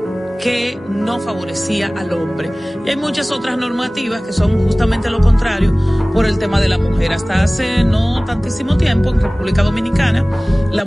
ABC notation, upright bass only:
X:1
M:4/4
L:1/16
Q:"Swing 16ths" 1/4=111
K:F#m
V:1 name="Upright bass" clef=bass
z16 | z16 | F,,,2 z F,,, z2 E,,, z2 F,,,2 z2 F,,, z2 | F,,,2 z F,,, z2 E,,, z2 F,,,2 z2 F,,, z2 |
F,,,2 z F,,, z2 E,,, z2 F,,,2 z2 F,,, z2 |]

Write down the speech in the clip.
que no favorecía al hombre. Y hay muchas otras normativas que son justamente lo contrario por el tema de la mujer. Hasta hace no tantísimo tiempo en República Dominicana, la